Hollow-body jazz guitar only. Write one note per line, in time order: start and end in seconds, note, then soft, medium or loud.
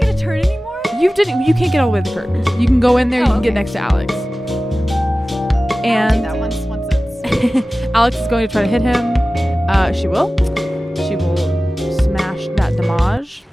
2.87 3.04 C#4 medium
2.87 3.04 F#4 medium
2.87 3.05 B4 medium
6.33 6.47 D#4 soft
6.33 6.47 G#4 medium
6.33 6.47 C#5 medium
9.35 9.52 D#4 medium
9.35 9.52 G#4 medium
9.35 9.53 C#5 medium
12.82 12.96 F#4 soft
12.82 12.96 G#4 medium
12.82 12.95 C#5 medium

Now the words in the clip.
get a turn anymore. You didn't. You can't get all the way to the curtains. You can go in there. Oh, you can get next to Alex. Yeah, I'll do And that once. Once it's Alex is going to try to hit him. Uh, she will. She will smash that damage.